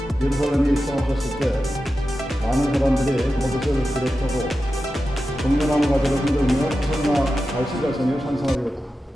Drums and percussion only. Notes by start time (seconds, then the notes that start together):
0.10 kick, closed hi-hat
0.21 closed hi-hat, mid tom
0.32 open hi-hat
0.43 closed hi-hat
0.54 kick, closed hi-hat
0.65 closed hi-hat
0.76 open hi-hat
0.87 closed hi-hat
0.98 kick, closed hi-hat
1.09 closed hi-hat
1.20 open hi-hat
1.31 closed hi-hat
1.42 kick, snare, closed hi-hat
1.53 closed hi-hat, mid tom
1.64 open hi-hat
1.75 closed hi-hat, mid tom
1.86 kick, snare, closed hi-hat
1.97 closed hi-hat, mid tom
2.08 open hi-hat
2.19 closed hi-hat
2.30 kick, snare, closed hi-hat
2.42 closed hi-hat
2.53 open hi-hat
2.63 closed hi-hat
2.75 kick, snare, closed hi-hat
2.86 closed hi-hat
2.97 open hi-hat
3.08 closed hi-hat, mid tom
3.19 kick, snare, closed hi-hat
3.30 closed hi-hat, mid tom
3.41 open hi-hat
3.52 closed hi-hat
3.63 kick, snare, closed hi-hat
3.74 closed hi-hat, mid tom
3.85 open hi-hat
3.96 closed hi-hat
4.07 kick, snare, closed hi-hat
4.18 closed hi-hat
4.29 open hi-hat
4.40 closed hi-hat
4.51 kick, snare, closed hi-hat
4.62 closed hi-hat
4.73 open hi-hat
4.84 closed hi-hat
4.95 kick, snare, closed hi-hat
5.06 closed hi-hat, mid tom
5.17 snare, open hi-hat
5.28 closed hi-hat, mid tom
5.39 kick, snare, closed hi-hat
5.50 closed hi-hat, mid tom
5.61 snare, open hi-hat
5.72 closed hi-hat
5.83 kick, snare, closed hi-hat
5.94 closed hi-hat
6.05 snare, open hi-hat
6.17 closed hi-hat
6.28 kick, snare, closed hi-hat
6.39 closed hi-hat
6.50 snare, open hi-hat
6.61 closed hi-hat, mid tom
6.72 kick, snare, closed hi-hat
6.83 snare, closed hi-hat, mid tom
6.94 snare, open hi-hat
7.05 snare, closed hi-hat, mid tom
7.16 kick, snare, closed hi-hat
7.27 snare, closed hi-hat, mid tom
7.38 snare, open hi-hat
7.49 snare
8.48 kick, closed hi-hat, crash